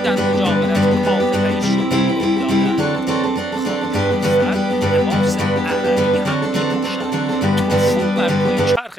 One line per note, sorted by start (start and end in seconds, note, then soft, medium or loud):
0.04 0.16 G3 soft
0.04 0.16 B3 soft
0.04 0.17 D4 medium
0.04 0.16 G4 medium
0.16 0.34 G2 medium
0.16 0.34 D3 medium
0.16 0.34 G3 medium
0.16 0.34 B3 medium
0.16 0.33 D4 medium
0.16 0.31 G4 loud
0.33 0.45 G3 soft
0.33 0.45 B3 soft
0.33 0.45 D4 medium
0.33 0.45 G4 medium
0.45 0.62 G2 medium
0.45 0.63 D3 medium
0.45 0.63 G3 medium
0.45 0.63 B3 medium
0.45 0.62 D4 medium
0.45 0.61 G4 medium
0.62 0.74 G3 soft
0.62 0.75 B3 medium
0.62 0.75 D4 medium
0.62 0.75 G4 medium
0.74 0.92 G2 medium
0.74 0.92 D3 loud
0.74 0.92 G3 medium
0.74 0.92 B3 loud
0.74 0.91 D4 loud
0.74 0.90 G4 medium
0.91 1.02 G3 soft
0.91 1.03 B3 medium
0.91 1.04 D4 medium
0.91 1.04 G4 medium
1.03 1.21 G3 medium
1.03 1.21 B3 medium
1.03 1.20 D4 medium
1.03 1.19 G4 medium
1.20 1.32 G3 soft
1.20 1.33 B3 soft
1.20 1.33 D4 medium
1.20 1.33 G4 medium
1.32 1.50 G2 medium
1.32 1.50 D3 medium
1.32 1.50 G3 medium
1.32 1.50 B3 loud
1.32 1.50 D4 loud
1.32 1.48 G4 loud
1.49 1.61 G3 soft
1.49 1.62 B3 medium
1.49 1.63 D4 medium
1.49 1.62 G4 medium
1.61 1.79 C3 medium
1.61 1.79 G3 medium
1.61 1.80 C4 medium
1.61 1.79 E4 medium
1.61 1.77 G4 medium
1.78 1.90 C4 soft
1.78 1.91 E4 medium
1.78 1.91 G4 medium
1.91 2.08 C3 loud
1.91 2.08 G3 medium
1.91 2.09 C4 loud
1.91 2.08 E4 loud
1.91 2.06 G4 loud
2.08 2.20 C4 soft
2.08 2.21 E4 medium
2.08 2.20 G4 medium
2.20 2.37 G3 medium
2.20 2.38 C4 medium
2.20 2.37 E4 medium
2.20 2.35 G4 medium
2.36 2.49 C4 soft
2.36 2.49 E4 medium
2.36 2.49 G4 medium
2.48 2.66 C3 medium
2.48 2.66 G3 medium
2.48 2.67 C4 medium
2.48 2.66 E4 medium
2.48 2.64 G4 medium
2.65 2.78 C4 soft
2.65 2.79 E4 medium
2.65 2.78 G4 medium
2.78 2.95 D3 medium
2.78 2.96 F#3 medium
2.78 2.96 C4 medium
2.78 2.95 D4 medium
2.78 2.93 A4 medium
2.94 3.07 C4 soft
2.94 3.07 D4 soft
2.94 3.07 A4 medium
3.07 3.24 D3 medium
3.07 3.24 F#3 medium
3.07 3.25 C4 medium
3.07 3.24 D4 loud
3.07 3.22 A4 loud
3.23 3.36 C4 soft
3.23 3.37 D4 soft
3.23 3.36 A4 medium
3.36 3.53 F#3 medium
3.36 3.54 C4 medium
3.36 3.53 D4 medium
3.36 3.51 A4 medium
3.52 3.65 C4 soft
3.52 3.65 D4 medium
3.52 3.65 A4 medium
3.65 3.82 D3 medium
3.65 3.82 F#3 medium
3.65 3.83 C4 medium
3.65 3.82 D4 medium
3.65 3.80 A4 medium
3.81 3.94 C4 medium
3.81 3.94 D4 medium
3.81 3.94 A4 medium
3.93 4.11 G2 medium
3.93 4.11 D3 medium
3.93 4.11 G3 medium
3.93 4.11 B3 medium
3.93 4.11 D4 loud
3.93 4.09 G4 medium
4.10 4.22 G3 soft
4.10 4.23 B3 medium
4.10 4.23 D4 medium
4.10 4.23 G4 medium
4.22 4.40 G2 loud
4.22 4.40 D3 medium
4.22 4.41 G3 medium
4.22 4.41 B3 loud
4.22 4.40 D4 medium
4.22 4.38 G4 loud
4.40 4.51 G3 medium
4.40 4.52 B3 medium
4.40 4.53 D4 soft
4.40 4.52 G4 medium
4.52 4.70 G3 medium
4.52 4.70 B3 medium
4.52 4.70 D4 medium
4.52 4.68 G4 medium
4.70 4.81 G3 soft
4.70 4.81 B3 medium
4.70 4.82 D4 medium
4.70 4.82 G4 medium
4.81 4.98 G2 medium
4.81 4.99 D3 medium
4.81 4.99 G3 loud
4.81 4.99 B3 medium
4.81 4.98 D4 medium
4.81 4.97 G4 medium
4.98 5.10 G3 medium
4.98 5.10 B3 soft
4.98 5.11 D4 soft
4.98 5.10 G4 medium
5.10 5.27 G2 medium
5.10 5.28 D3 medium
5.10 5.28 G3 medium
5.10 5.28 B3 medium
5.10 5.27 D4 medium
5.10 5.26 G4 medium
5.27 5.38 G3 soft
5.27 5.39 B3 soft
5.27 5.39 D4 medium
5.27 5.39 G4 medium
5.38 5.56 G2 medium
5.38 5.56 D3 medium
5.38 5.57 G3 loud
5.38 5.57 B3 medium
5.38 5.56 D4 medium
5.38 5.55 G4 loud
5.56 5.66 G3 soft
5.56 5.68 B3 soft
5.56 5.68 D4 medium
5.56 5.68 G4 medium
5.67 5.85 G3 medium
5.67 5.85 B3 medium
5.67 5.84 D4 medium
5.67 5.83 G4 medium
5.84 5.96 G3 soft
5.84 5.97 B3 medium
5.84 5.97 D4 medium
5.84 5.97 G4 medium
5.96 6.14 G2 medium
5.96 6.14 D3 medium
5.96 6.14 G3 loud
5.96 6.14 B3 loud
5.96 6.13 D4 medium
5.96 6.12 G4 loud
6.13 6.25 G3 soft
6.13 6.26 B3 soft
6.13 6.26 D4 medium
6.13 6.26 G4 medium
6.25 6.43 D3 medium
6.25 6.43 F#3 medium
6.25 6.43 C4 medium
6.25 6.43 D4 medium
6.25 6.41 A4 medium
6.42 6.54 C4 soft
6.42 6.54 D4 medium
6.42 6.55 A4 medium
6.54 6.72 D3 medium
6.54 6.72 F#3 medium
6.54 6.72 C4 loud
6.54 6.71 D4 loud
6.54 6.70 A4 loud
6.71 6.83 C4 medium
6.71 6.84 D4 medium
6.71 6.84 A4 medium
6.82 7.00 F#3 medium
6.82 7.01 C4 medium
6.82 7.01 D4 medium
6.82 6.99 A4 medium
7.00 7.12 C4 medium
7.00 7.12 D4 medium
7.00 7.13 A4 medium
7.12 7.30 D3 medium
7.12 7.30 F#3 medium
7.12 7.30 C4 medium
7.12 7.29 D4 medium
7.12 7.28 A4 loud
7.29 7.42 C4 soft
7.29 7.42 D4 medium
7.29 7.42 A4 medium
7.41 7.59 G2 medium
7.41 7.59 D3 medium
7.41 7.59 G3 medium
7.41 7.59 B3 medium
7.41 7.57 D4 medium
7.41 7.56 G4 medium
7.57 7.70 G3 medium
7.57 7.70 B3 medium
7.57 7.70 D4 medium
7.57 7.70 G4 medium
7.70 7.87 G2 medium
7.70 7.88 D3 loud
7.70 7.88 G3 loud
7.70 7.88 B3 loud
7.70 7.87 D4 loud
7.70 7.85 G4 loud
7.87 7.98 G3 medium
7.87 7.99 B3 medium
7.87 8.00 D4 medium
7.87 7.99 G4 medium
7.99 8.16 G3 medium
7.99 8.17 B3 medium
7.99 8.16 D4 medium
7.99 8.15 G4 medium
8.16 8.28 G3 soft
8.16 8.28 B3 medium
8.16 8.29 D4 medium
8.16 8.28 G4 medium
8.28 8.45 G2 medium
8.28 8.46 D3 loud
8.28 8.46 G3 medium
8.28 8.46 B3 medium
8.28 8.45 D4 medium
8.28 8.44 G4 medium
8.45 8.57 G3 soft
8.45 8.57 B3 soft
8.45 8.57 D4 soft
8.45 8.58 G4 medium
8.57 8.74 G2 medium
8.57 8.75 D3 medium
8.57 8.75 G3 medium
8.57 8.75 B3 loud
8.57 8.74 D4 medium
8.57 8.73 G4 medium